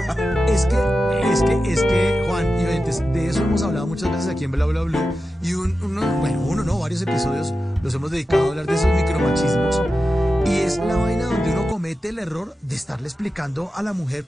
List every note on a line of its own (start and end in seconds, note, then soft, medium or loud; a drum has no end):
0.00 0.31 A1 medium
0.17 0.32 F3 medium
0.17 0.33 A4 loud
0.31 0.84 C2 medium
0.31 0.72 E3 medium
0.31 0.73 A4 loud
0.71 1.24 G3 medium
0.71 1.26 B4 loud
0.85 1.03 B1 medium
1.03 1.20 A1 medium
1.20 1.37 G1 medium
1.20 1.38 E3 medium
1.20 1.89 A3 medium
1.20 1.89 C4 medium
1.20 1.89 G4 medium
1.20 1.89 B4 medium
1.24 1.40 G4 medium
1.37 1.89 A1 medium
1.37 1.55 E3 medium
1.37 1.57 G4 medium
1.75 2.30 G3 medium
1.75 2.32 A#4 loud
1.90 2.43 G1 medium
2.28 2.83 F3 medium
2.28 2.85 A4 medium
2.43 2.96 A#1 medium
2.81 2.93 E3 medium
2.81 2.95 G4 medium
2.94 3.49 C2 medium
2.94 2.99 A#2 soft
2.94 3.87 C3 medium
2.94 3.01 D#4 medium
2.99 3.88 E4 medium
3.35 4.02 G#3 medium
3.35 4.02 A#3 medium
3.35 4.02 E4 medium
3.50 4.02 D#2 medium
4.04 4.56 F2 medium
4.04 4.37 F3 medium
4.04 4.37 C4 medium
4.04 4.38 E4 medium
4.04 4.38 A4 medium
4.57 4.91 D2 medium
4.93 5.09 F3 medium
4.93 5.09 C4 medium
4.93 5.09 E4 medium
4.93 5.09 A4 medium
4.93 muted upright bass stroke soft
5.10 5.62 E2 medium
5.64 6.16 F2 medium
6.01 6.67 D3 medium
6.01 6.68 C4 medium
6.01 6.68 F4 medium
6.01 6.68 A4 medium
6.17 6.69 D2 medium
6.70 7.22 A2 medium
7.07 7.73 B3 medium
7.07 7.74 F4 medium
7.07 7.74 G#4 medium
7.23 7.75 G2 medium
7.76 8.10 F2 medium
8.13 muted upright bass stroke soft
8.29 8.81 E2 medium
8.29 8.45 E3 medium
8.29 8.48 G4 loud
8.66 9.20 E3 medium
8.66 9.23 A4 loud
8.83 9.34 D2 medium
9.18 9.85 E3 medium
9.18 9.85 G3 loud
9.18 9.85 B3 medium
9.18 9.86 D4 medium
9.18 9.88 B4 loud
9.35 9.87 C2 medium
9.83 9.90 D3 medium
9.83 9.92 F4 medium
9.88 10.40 B1 medium
9.88 10.42 E3 medium
9.88 10.46 G4 loud
10.41 10.93 G1 medium
10.41 10.76 D3 medium
10.45 10.80 F4 loud
10.76 11.27 F3 medium
10.81 11.29 A4 medium
10.95 11.46 A#1 medium
11.30 11.72 E3 medium
11.30 11.72 G3 medium
11.30 11.72 A#3 medium
11.30 11.72 E4 medium
11.30 11.72 A4 medium
11.48 11.72 C2 medium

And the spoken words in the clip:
Es que, es que, es que, Juan y oyentes, de eso hemos hablado muchas veces aquí en Bla Bla Blue. Y un, uno, bueno, uno no, varios episodios los hemos dedicado a hablar de esos micromachismos. Y es la vaina donde uno comete el error de estarle explicando a la mujer